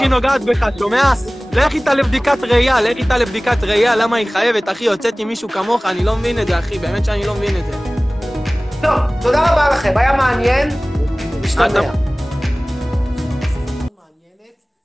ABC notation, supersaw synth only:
X:1
M:4/4
L:1/8
Q:1/4=121
K:G#m
V:1 name="Supersaw synth"
z8 | z8 | z8 | g3 d3 g2- |
g f6- f | f3 e3 d2- | d B6- B |]